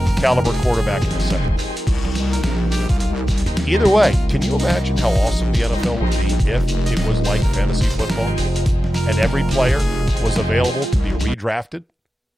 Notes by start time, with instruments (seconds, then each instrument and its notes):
Already playing: slap bass F1, analog synth pad F3 G#3 C4 D#4, ambient pad F4 A#4 D#5 G5, harmonica A#4
0.06 kick, closed hi-hat, shekere
0.17 slap bass F1, snare, closed hi-hat, shekere
0.20 closed hi-hat
0.23 closed hi-hat
0.26 closed hi-hat
0.32 closed hi-hat
0.45 wobble bass F1, harmonica G#4, open hi-hat, shekere
0.54 open hi-hat
0.63 slap bass F1, kick, closed hi-hat, open hi-hat, shekere
0.68 open hi-hat
0.74 closed hi-hat, shekere
1.02 wobble bass G#1, tonewheel organ D#4 G4 G#4 C5, kick, snare, closed hi-hat, shekere
1.11 snare, closed hi-hat
1.19 snare, closed hi-hat, shekere
1.25 snare
1.30 snare, closed hi-hat, shekere
1.48 kick
1.58 tonewheel organ D#4 G4 G#4 C5, open hi-hat, shekere
1.76 closed hi-hat, shekere
1.87 wobble bass C2, analog synth pad C3 G3 A#3, kick, closed hi-hat, crash, shekere
2.05 snare
2.15 snare, closed hi-hat, shekere
2.33 harmonica A#4, closed hi-hat, shekere
2.43 wobble bass A#1, harmonica A#4, snare, closed hi-hat, shekere
2.72 harmonica G4, open hi-hat, shekere
2.89 wobble bass C2, harmonica F4, kick, closed hi-hat, shekere
2.99 harmonica F4, closed hi-hat, shekere
3.28 kick, closed hi-hat, shekere
3.38 closed hi-hat
3.46 slap bass D#2, tonewheel organ D#4 G4 A#4 C5, snare, closed hi-hat, shekere
3.56 snare, closed hi-hat, shekere
3.74 tonewheel organ D#4 G4 A#4 C5
3.85 slap bass C2, open hi-hat, shekere
4.03 harmonica F4, closed hi-hat, shekere
4.13 harmonica F4, kick, closed hi-hat, shekere
4.31 snare
4.42 snare, closed hi-hat, shekere
4.51 closed hi-hat
4.59 harmonica D#4, closed hi-hat, shekere
4.65 closed hi-hat
4.70 slap bass C2, snare, closed hi-hat, shekere
4.97 wobble bass A#1, harmonica D#4, open hi-hat, shekere
5.16 kick, closed hi-hat, shekere
5.26 closed hi-hat, shekere
5.55 wobble bass C2, kick, snare, closed hi-hat, shekere
5.60 closed hi-hat
5.64 closed hi-hat
5.68 closed hi-hat
5.72 tonewheel organ D#4 G4 A#4 C5, closed hi-hat, shekere
5.76 closed hi-hat
5.78 closed hi-hat
5.81 snare, closed hi-hat, shekere
5.83 closed hi-hat
6.00 wobble bass A#1, tonewheel organ D#4 G4 A#4 C5
6.12 open hi-hat, shekere
6.29 closed hi-hat, shekere
6.39 wobble bass F1, analog synth pad F3 G#3 C4 D#4, kick, closed hi-hat, shekere
6.58 snare
6.68 closed hi-hat, shekere
6.86 harmonica D#5, closed hi-hat, shekere
6.97 wobble bass D#1, harmonica D#5, snare, closed hi-hat, shekere
7.24 harmonica C5, open hi-hat, shekere
7.42 wobble bass F1, harmonica A#4, kick, closed hi-hat, shekere
7.53 harmonica A#4, closed hi-hat, shekere
7.81 harmonica C5, kick, closed hi-hat, shekere
7.90 closed hi-hat
7.99 slap bass G#1, tonewheel organ D#4 G4 G#4 C5, harmonica C5, snare, closed hi-hat, shekere
8.10 harmonica A#4, snare, closed hi-hat, shekere
8.27 tonewheel organ D#4 G4 G#4 C5
8.38 slap bass F1, open hi-hat, shekere
8.55 closed hi-hat, shekere
8.66 analog synth pad F4, kick, closed hi-hat, shekere
8.84 snare
8.94 harmonica A#4, snare, closed hi-hat, shekere
8.98 closed hi-hat
9.01 closed hi-hat
9.04 closed hi-hat
9.09 closed hi-hat
9.12 closed hi-hat, shekere
9.23 slap bass F1, snare, closed hi-hat, shekere
9.51 wobble bass F1, harmonica G#4, open hi-hat, shekere
9.69 kick, closed hi-hat, shekere
9.80 closed hi-hat, shekere
10.08 slap bass F1, tonewheel organ D#4 G4 G#4 C5, kick, closed hi-hat, shekere
10.17 closed hi-hat
10.25 slap bass F1, closed hi-hat, shekere
10.36 snare, closed hi-hat, shekere
10.64 tonewheel organ D#4 G4 G#4 C5, open hi-hat, shekere
10.82 closed hi-hat, shekere
10.93 wobble bass C2, analog synth pad C3 G3 A#3 D#4, kick, closed hi-hat
11.10 snare
11.20 snare, closed hi-hat, shekere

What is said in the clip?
caliber quarterback in the second round. Either way, can you imagine how awesome the NFL would be if it was like fantasy football and every player was available to be redrafted.